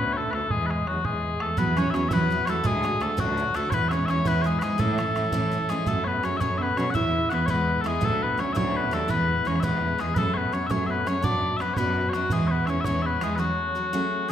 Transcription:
Already playing: D2 B3 B4
0.13 A4 C#5
0.17 A3
0.31 D2 A3 A4 B4, bodhran
0.49 E2 G#3 G#4, bodhran
0.61 G#3
0.66 B4
0.70 G#3 G#4, bodhran
0.86 E2 F#3 F#4, bodhran
1.03 E2 G#3 G#4, bodhran
1.39 E2 A3 A4, bodhran
1.57 E2 E3 F#3 B3 E4 F#4 B4, bodhran
1.76 F#3 B3 C#4 E4 F#4 C#5, bodhran
1.91 F#3 C#4 E5, bodhran
1.95 E2 B3 E4 F#4 C#5
2.09 E2 E3 F#3 B3 E4 F#4 E5, bodhran
2.13 B4
2.30 F#3 B3 E4 F#4
2.45 E2 F#3 A3 B3 E4 A4 C#5, bodhran
2.49 F#4
2.64 D2 A2 D3 G#3 A3 D4 F#4 G#4, bodhran
2.83 D3 A3 D4 F#4, bodhran
3.00 D2 D3 A3 D4 F#4 A4, bodhran
3.17 D2 A2 D3 F#3 A3 D4 F#4, bodhran
3.37 D3 A3 D4 F#4
3.54 D2 D3 A3 D4 F#4 A4, bodhran
3.70 E2 E3 G#3 B3 E4 B4 C#5, bodhran
3.89 E3 C#4 C#5 E5, bodhran
3.93 G#3 B3 E4
4.06 E2 E3 G#3 C#4 E5, bodhran
4.10 B3 E4 C#5
4.24 E2 E3 G#3 B3 E4 B4, bodhran
4.42 E3 G#3 C#5
4.46 B3 E4 G#4
4.59 G#2 E3 G#3 B3 G#4 B4, bodhran
4.64 E4
4.78 A2 E3 A3 C#4 E4 A4, bodhran
4.98 E3 A3 C#4 E4, bodhran
5.15 A2 E3 A3 C#4 E4, bodhran
5.32 A2 E3 A3 C#4 E4, bodhran
5.52 E3 A3 C#4 E4
5.69 G#2 E3 G#3 A3 C#4 E4 G#4, bodhran
5.86 F#2 F#3 A3 C#4 G#4 A4, bodhran
5.97 bodhran
6.04 B3 B4 C#5, bodhran
6.23 F#2 F#3 A3 C#4 G#4 C#5, bodhran
6.37 F#2 F#3 C#4 C#5 E5
6.41 A3 C#4 G#4, bodhran
6.58 B3 E5
6.62 B4
6.76 B2 F#3 A3 C#4 G#4 C#5, bodhran
6.90 E2 E3 F#5
6.94 G#3 B3 E4 E5, bodhran
7.04 bodhran
7.15 bodhran
7.29 E2 E3 G#3 B3 E4 F#5, bodhran
7.34 B4
7.46 E2 E3 G#3 B3 E4 C#5, bodhran
7.50 B4
7.81 E2 E3 G#3 A4
7.86 G#3 B3 E4 G#4, bodhran
8.00 D2 A2 F#3 A3 D4 E4, bodhran
8.05 A4
8.13 bodhran
8.23 B3 B4, bodhran
8.38 D2 F#3 A3 C#4 D4 E4 C#5, bodhran
8.53 D2 A2 F#3 A3 D4 E4 C#5 E5
8.57 C#4, bodhran
8.76 B3 B4
8.91 D#2 F#3 A3 D4 E4 A4, bodhran
9.08 E2 E3 G#3 B3 E4 B4, bodhran
9.20 bodhran
9.30 bodhran
9.44 E2 E3 G#3 B3 C#4 E4 C#5, bodhran
9.56 bodhran
9.60 E2 E3 G#3 B3 E4 B4 E5, bodhran
9.82 A3
9.98 E2 E3 G#3 B3 E4 G#4, bodhran
10.14 F#2 F#3 A3 C#4 G#4 A4 B4, bodhran
10.27 bodhran
10.34 B3 B4 C#5, bodhran
10.52 F#2 F#3 A3 C#4 G#4 C#5, bodhran
10.67 F#2 F#3 C#4 E5, bodhran
10.71 A3 G#4 C#5
10.87 B3 B4 E5
11.06 F#2 F#3 A3 C#4 G#4 C#5, bodhran
11.22 F#2 F#3 B3 D4 F#4 D5, bodhran
11.34 bodhran
11.43 bodhran
11.57 F#2 F#3 B3 E5, bodhran
11.61 D4 F#4 B4
11.74 F#2 B3 B4 C#5, bodhran
11.78 F#3 B3 D4 F#4
12.09 C#5
12.13 F#2 F#3 B3 D4 F#4, bodhran
12.30 E2 E3 G#3 B3 E4 G#4, bodhran
12.40 bodhran
12.47 B3 B4 C#5, bodhran
12.66 E2 E3 G#3 B3 C#4 E4 C#5 E5, bodhran
12.81 E2 E5, bodhran
12.85 E3 G#3 B3 C#4 E4 C#5
13.02 B3 B4 E5
13.21 E2 E3 G#3 B3 E4 G#4, bodhran
13.36 F#3 A3 C#4 F#4 G#4 B4
13.75 F#3 A3 C#4 G#4
13.93 F#3 A3 C#4 G#4
14.28 F#3

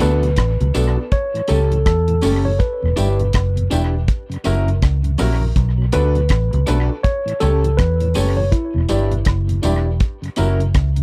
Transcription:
0.00 D2 A3 B3 D4 F#4 A4 B4, closed hi-hat, tambourine
0.23 B2 F#3, closed hi-hat
0.36 A1, kick, cross-stick, closed hi-hat, high woodblock
0.60 C#2 B2 F#3, closed hi-hat
0.74 B1 A3 B3 D4 F#4 A4, closed hi-hat, tambourine
0.97 D4 A4, muted clean electric guitar stroke
1.12 C#5, kick, closed hi-hat
1.34 A2 E3, closed hi-hat
1.48 C#2 G3 A3 C#4 G4 A4, closed hi-hat, tambourine
1.71 A2 E3, closed hi-hat
1.86 E2 A4, kick, cross-stick, closed hi-hat
2.08 A2 E3 G4 A4, closed hi-hat
2.21 F#1 G3 A3 C#4 G4 A4, open hi-hat, tambourine
2.45 A2 E3 C#5
2.59 B4, kick, closed hi-hat
2.83 E1 E2 B2
2.96 G1 G3 D4 E4 G4 B4, closed hi-hat, tambourine
3.19 E2 B2, closed hi-hat
3.33 F#1, kick, cross-stick, closed hi-hat, high woodblock
3.56 E2 B2, closed hi-hat
3.70 E1 G3 D4 E4 G4 B4, closed hi-hat, tambourine
3.94 E4 G4
4.08 kick, closed hi-hat
4.30 F#2 C#3, closed hi-hat
4.44 F#1 F#3 A#3 C#4 E4 F#4 A#4, closed hi-hat, tambourine
4.67 F#2 C#3, closed hi-hat
4.82 C#2, kick, cross-stick, closed hi-hat
5.03 F#2 C#3, closed hi-hat
5.18 A#1 F#3 A#3 C#4 E4 F#4 A#4, cross-stick, open hi-hat, tambourine
5.41 F#2 C#3
5.56 B1, kick, closed hi-hat
5.78 B2 F#3
5.92 D2 A3 B3 D4 F#4 A4 B4, closed hi-hat, tambourine
6.15 B2 F#3, closed hi-hat
6.29 A1, kick, cross-stick, closed hi-hat, high woodblock
6.53 C#2 B2 F#3, closed hi-hat
6.67 B1 A3 B3 D4 F#4 A4 B4, closed hi-hat, tambourine
6.89 A4 B4, muted clean electric guitar stroke
7.03 C#5, kick, closed hi-hat
7.26 A2 E3, closed hi-hat
7.40 C#2 G3 A3 C#4 G4 A4 C#5, closed hi-hat, tambourine
7.63 A2 E3, closed hi-hat
7.77 E2 B4, kick, cross-stick, closed hi-hat
8.00 A2 E3 A4 C#5, closed hi-hat
8.14 F#1 G3 A3 C#4 G4 A4 C#5, open hi-hat, tambourine
8.37 A2 E3 C#5
8.52 E4, kick, closed hi-hat
8.74 E1 E2 B2
8.89 G1 G3 D4 E4 G4 B4 D5, closed hi-hat, tambourine
9.11 E2 B2, closed hi-hat
9.25 F#1, kick, cross-stick, closed hi-hat, high woodblock
9.48 E2 B2, closed hi-hat
9.62 E1 G3 D4 E4 G4 B4 D5, closed hi-hat, tambourine
9.86 G4 D5
10.00 kick, closed hi-hat
10.22 F#2 C#3, closed hi-hat
10.36 F#1 F#3 A#3 C#4 E4 F#4 A#4, closed hi-hat, tambourine
10.59 F#2 C#3, closed hi-hat
10.75 C#2, kick, cross-stick, closed hi-hat
10.96 F#2 C#3, closed hi-hat

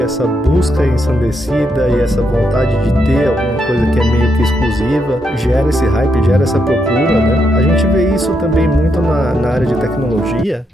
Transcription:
Already playing: C#4 E4 A4
0.24 C#4 E4 A4
0.45 D2
0.55 D4 F#4 A4
0.76 D4 F#4 C5
1.07 D4 F#4 C5
1.28 A1
1.47 D4 F#4 A4 D5
1.58 D4 F#4 C5
1.70 B1
1.89 A1 D4 F#4 B4 C5
2.11 G1
2.21 D4 G4 B4
2.34 D5
2.41 D4 G4 B4
2.54 E5
2.73 D4 G4 B4
2.93 D2 E5
3.13 D4 G4 B4 D5
3.24 D4 G4 B4
3.37 G5
3.56 D4 G4 A4 A5
3.77 D2
3.86 D4 F#4 A4
4.00 B5
4.08 D4 F#4 A4
4.21 A5
4.39 D4 F#4 A4 B5
4.60 A1 A5
4.80 D4 F#4 A4
4.91 D4 F#4 B4
5.22 D4 F#4 A4 G5
5.43 C2
5.53 C4 E4 G4
5.73 C4 E4 G4
6.03 C4 E4 G4
6.26 G2
6.45 C4 E4 G4
6.56 C4 E4 G4
6.67 D5
6.86 C4 E4 G4 E5
6.96 F#5
7.06 D2 E5
7.13 E5
7.18 A3 D4 F#4 E5
7.29 E5
7.37 A3 D4 F#4 E5
7.44 E5
7.52 E5
7.69 A3 D4 E4 D5
7.91 A1
8.11 A3 D4 A4
8.21 A3 D4 E4
8.33 E2
8.52 D2 A3 D4 E4
8.74 D2
8.93 A3 D4 F#4
9.03 A3 D4 A4
9.34 A3 D4 F#4
9.57 A1
9.66 A3 D4 F#4
9.76 A3 D4 F#4
10.17 A3 D4 E4
10.39 G1

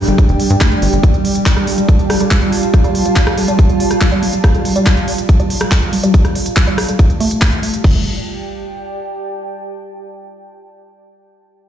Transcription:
Already playing: G3 D4 G4 D5 G5
0.08 G1 G3, closed hi-hat
0.18 kick, closed hi-hat
0.29 F1, closed hi-hat
0.40 G3, open hi-hat
0.50 G2, closed hi-hat
0.61 A3, kick, cross-stick, clap, closed hi-hat
0.72 closed hi-hat
0.82 G1 G4, open hi-hat
0.93 G1, closed hi-hat
1.03 G3 F4, kick, closed hi-hat
1.14 G3, closed hi-hat
1.25 open hi-hat
1.35 closed hi-hat
1.40 A5
1.46 G3, kick, clap, closed hi-hat
1.57 G3, cross-stick, closed hi-hat
1.67 G3, open hi-hat
1.78 G3, closed hi-hat
1.89 kick, closed hi-hat
1.99 closed hi-hat
2.10 G3, cross-stick, open hi-hat
2.20 G3, closed hi-hat
2.31 kick, clap, closed hi-hat
2.42 G3, closed hi-hat
2.52 open hi-hat
2.63 closed hi-hat
2.74 G3, kick, cross-stick, closed hi-hat
2.84 G3, closed hi-hat
2.95 G3, open hi-hat
3.06 G3, closed hi-hat
3.16 kick, clap, closed hi-hat
3.27 cross-stick, closed hi-hat
3.38 G3, open hi-hat
3.48 G3, closed hi-hat
3.59 G3, kick, closed hi-hat
3.69 G3, closed hi-hat
3.80 open hi-hat
3.91 cross-stick, closed hi-hat
4.01 G3, kick, clap, closed hi-hat
4.12 G3, closed hi-hat
4.23 G3, open hi-hat
4.33 G3, closed hi-hat
4.44 kick, cross-stick, closed hi-hat
4.55 closed hi-hat
4.65 G3, open hi-hat
4.76 G3, closed hi-hat
4.86 G3, kick, clap, closed hi-hat
4.97 G3, closed hi-hat
5.08 open hi-hat
5.18 closed hi-hat
5.29 G3, kick, closed hi-hat
5.40 G3, closed hi-hat
5.50 G3, open hi-hat
5.61 G3, cross-stick, closed hi-hat
5.72 kick, clap, closed hi-hat
5.82 closed hi-hat
5.93 G3, open hi-hat
6.03 G3, closed hi-hat
6.14 kick, closed hi-hat
6.25 G3, cross-stick, closed hi-hat
6.35 open hi-hat
6.46 closed hi-hat
6.57 G3, kick, clap, closed hi-hat
6.67 G3, closed hi-hat
6.78 G3, cross-stick, open hi-hat
6.89 G3, closed hi-hat
6.99 kick, closed hi-hat
7.10 closed hi-hat
7.20 A3, open hi-hat
7.31 closed hi-hat
7.42 A#3, kick, cross-stick, clap, open hi-hat
7.52 closed hi-hat
7.63 A3, open hi-hat
7.74 closed hi-hat
7.84 G1 G3 G4, kick, crash
7.91 D5
7.97 G5

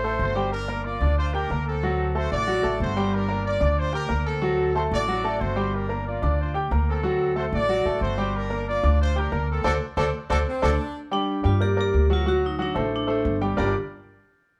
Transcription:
Already playing: A1 C5
0.04 A3 A4 C5
0.19 G1 F#4 C5
0.35 G3 G4 G5
0.52 D4 A#4
0.68 A#3 A#4 A#5
0.85 F4 D5
1.01 D2 D4 D5 D6
1.17 F4 C5
1.34 D4 G4 A#4 G5 G6
1.50 D2 A#3 A#4 A#5
1.67 C4 A4
1.83 F#3 F#4 F#5
2.15 A3 F#4 A4 C5 A5
2.32 A1 F#4 D5
2.47 F#3 F#4 F#5
2.63 A1 A3 A4 A5
2.80 G1 F#4 C5
2.96 G3 G4 G5
3.14 D4 A#4
3.28 A#3 A#4 A#5
3.46 F4 D5
3.60 D2 D4 D5 D6
3.78 F4 C5
3.93 D4 G4 A#4 G5 G6
4.09 D2 A#3 A#4 A#5
4.26 C4 A4
4.42 F#3 F#4 F#5
4.75 A3 F#4 A4 C5 A5
4.92 A1 F#4 D5
5.08 F#3 F#4 F#5
5.24 A3 A4 A5
5.41 G1 F#4 C5
5.56 G3 G4 G5
5.74 D4 A#4
5.89 A#3 A#4 A#5
6.07 F4 D5
6.22 D2 D4 D5 D6
6.40 F4 C5
6.54 G4 G5 G6
6.71 D2 A#3 A#4 A#5
6.89 C4 A4
7.03 F#3 F#4 F#5
7.36 A3 F#4 A4 C5 A5
7.53 A1 F#4 D5
7.69 F#3 F#4 F#5
7.85 A1 A3 A4 A5
8.01 G1 F#4 C5
8.18 G3 G4 G5
8.36 D4 A#4
8.50 A#3 A#4 A#5
8.67 F4 D5
8.83 D2 D4 D5 D6
9.01 F4 C5
9.16 D4 G4 A#4 G5 G6
9.32 D2 A#3 A#4 A#5
9.50 C4 A4
9.64 D2 D4 F#4 A4 C5 D5
9.97 D2 D4 F#4 A4 C5 D5
10.30 D2 D4 F#4 A4 C5 D5
10.47 C4
10.62 D2 D4 F#4 A4 C5 D5
11.11 G3 D4 G4 G5
11.43 G2 G3 F4 G4 G5
11.61 A#3 G4 A#4 D5
11.77 A#3 A#4 D5
11.81 G4
11.94 D2
12.10 F#3 F4 F#4 F#5
12.26 F#3 F#4 F#5
12.46 D#4
12.59 F#3 D4 F#4 F#5
12.74 A1 A3 A4 C5
12.96 D4
13.07 A3 D4 A4 C5
13.25 G1
13.41 G3 G4 G5
13.57 G1 G3 D4 F4 G4 A#4 D5

